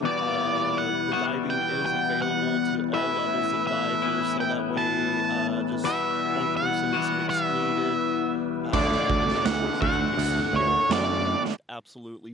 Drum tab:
CC |----------------|----------------|----------------|x---------------|
HH |----------------|----------------|----------------|----x---x---x---|
SD |----------------|----------------|----------------|-o-oo-------o--o|
BD |----------------|----------------|----------------|o-o---o---------|